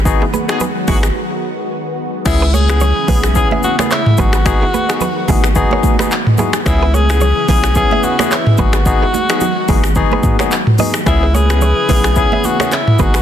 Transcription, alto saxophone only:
X:1
M:4/4
L:1/8
Q:"Swing 16ths" 1/4=109
K:C#m
V:1 name="Alto saxophone"
z8 | E G3 G F E F- | F4- F z3 | E G2 G G F E F- |
F4- F z3 | E G3 G F E F |]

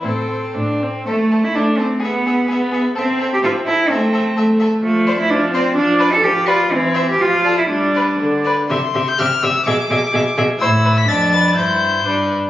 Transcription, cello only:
X:1
M:2/4
L:1/16
Q:1/4=126
K:Am
V:1 name="Cello"
A,,4 A,,4 | A,3 E D2 C2 | B,6 z2 | C3 G F2 E2 |
C6 z2 | [K:C] A,3 E D2 C2 | D3 A G2 F2 | C3 G F3 E |
D6 z2 | C,2 C,2 C,2 C,2 | B,,2 B,,2 B,,2 B,,2 | A,,4 F,,4 |
G,,4 G,,2 z2 |]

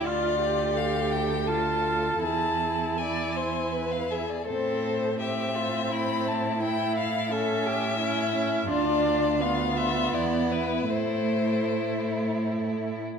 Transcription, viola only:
X:1
M:3/4
L:1/8
Q:1/4=82
K:Am
V:1 name="Viola"
F G3 F2 | E4- E z | C2 C4 | E2 ^C2 C C |
D2 B,4 | A,4- A, z |]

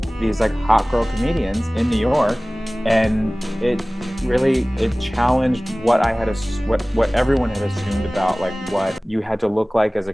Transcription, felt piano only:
X:1
M:4/4
L:1/8
Q:"Swing 16ths" 1/4=80
K:Ephr
V:1 name="Felt piano"
[E,DG]4- [E,DG] [E,DG]3 | [E,DG]4- [E,DG] [E,DG]3 | [G,Fd]4- [G,Fd] [G,Fc]3 |]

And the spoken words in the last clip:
these like hot girl comedians in New York, and it really it challenged what I had what what everyone had assumed about like what you had to look like as a